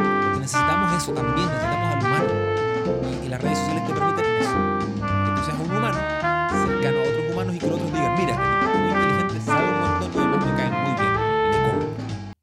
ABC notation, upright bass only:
X:1
M:4/4
L:1/8
Q:"Swing" 1/4=214
K:Gm
V:1 name="Upright bass" clef=bass
G,,2 ^F,,2 =F,,2 D,,2 | C,,2 B,,,2 A,,,2 F,,,2 | G,,,2 B,,,2 C,,2 D,,2 | F,,2 B,,2 G,,2 B,,2 |
F,,2 _A,,2 G,,2 E,,2 | C,,2 D,,2 E,,2 F,,2 | C,, z B,,,2 A,,, z G,,,2 | D,, z C,,2 D,,2 F,,2 |
(3C, G,, F,, A,,2 G,,2 F,,2 | D,,2 C,,2 G,,,2 A,,,2 | D,,2 (3C,, G,,, F,,, A,,,2 G,,,2 |]